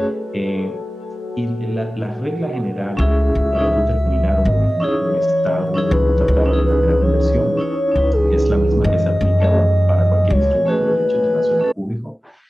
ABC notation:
X:1
M:4/4
L:1/16
Q:"Swing 16ths" 1/4=82
K:C#m
V:1 name="Soft synth lead"
z16 | e8 d2 c6 | B4 B2 c6 G4 | d8 c2 B6 |]
V:2 name="Ambient pad"
[FAf]16 | [E,c]16- | [E,c]16 | [A,Fg]16 |]
V:3 name="Vibraphone"
z16 | [CEG]3 [CDEG] z6 [CDEG] z4 [CDEG]- | [CDEG]3 [CDEG]6 [CDEc]2 [CDEB]4- [CDEB] | z3 [A,CFG] z6 [A,CFG] z4 [A,CFA] |]
V:4 name="Upright bass" clef=bass
z16 | C,,2 C,,6 G,,, z6 z | C,,2 C,,6 z3 C,,4- C,, | F,,2 F,,6 C,, z6 z |]